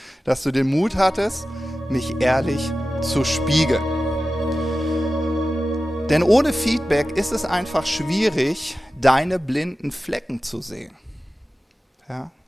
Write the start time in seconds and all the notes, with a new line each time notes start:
0.59 D#2 A#2 A#3 D#4 C#5
1.18 D#4
2.39 C#4
2.98 D#4
3.64 A#4
4.18 D#4
6.49 C#4
7.05 D#4
7.63 D#4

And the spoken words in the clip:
dass du den Mut hattest, mich ehrlich zu spiegeln. Denn ohne Feedback ist es einfach schwierig, deine blinden Flecken zu sehen. Ja?